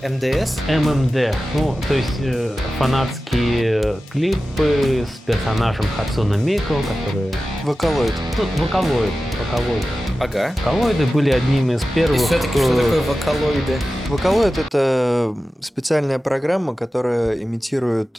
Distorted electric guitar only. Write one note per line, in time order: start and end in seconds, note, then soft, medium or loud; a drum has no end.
0.33 0.53 B1 medium
0.58 0.82 F#2 loud
0.83 1.03 B1 medium
1.33 1.56 B1 loud
1.58 1.78 B1 medium
1.82 2.07 B1 loud
2.08 2.28 B1 medium
2.58 3.07 D#2 loud
3.09 muted distorted electric guitar stroke medium
3.32 3.57 C2 loud
4.33 4.53 B1 medium
4.57 4.82 F#2 loud
4.82 5.03 B1 medium
5.33 5.56 B1 loud
5.58 5.78 B1 medium
5.82 6.06 B1 loud
6.08 6.28 B1 medium
6.59 7.08 D#2 loud
7.09 muted distorted electric guitar stroke medium
7.33 7.58 C2 loud
7.83 8.07 C2 loud
8.08 8.32 E2 loud
8.34 8.58 F#2 loud
8.59 8.83 B1 loud
8.84 9.33 D#2 loud
9.33 9.57 B1 loud
9.57 9.82 D#2 loud
9.83 10.06 B1 loud
10.07 10.27 B1 medium
10.58 11.07 D#2 loud
11.08 muted distorted electric guitar stroke medium
11.32 11.56 C2 loud
11.82 12.06 C2 loud
12.07 12.31 E2 loud
12.32 12.56 F#2 loud
12.57 12.81 B1 loud
12.81 13.30 D#2 loud
13.30 13.54 B1 loud
13.54 13.79 D#2 loud
13.80 14.04 B1 medium
14.05 14.18 B1 medium
14.18 14.42 D#2 medium
14.42 14.55 B1 medium
14.55 14.68 C2 loud